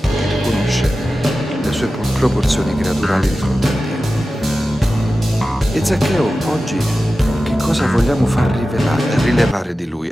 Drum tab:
CC |x-----------|------------|------------|------------|
HH |--x-x-x-x-x-|x-x-x-x-x-x-|x-x-x-x-x-x-|x-x-x-------|
SD |------o-----|------o-----|------o-----|--------oooo|
T1 |------------|------------|------------|------o-----|
BD |o---o-------|o---o-------|o---o-------|o---o-------|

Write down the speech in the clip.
che riconosce le sue proporzioni creaturali di fronte a Dio. E Zaccheo oggi che cosa vogliamo far rivelare, rilevare di lui?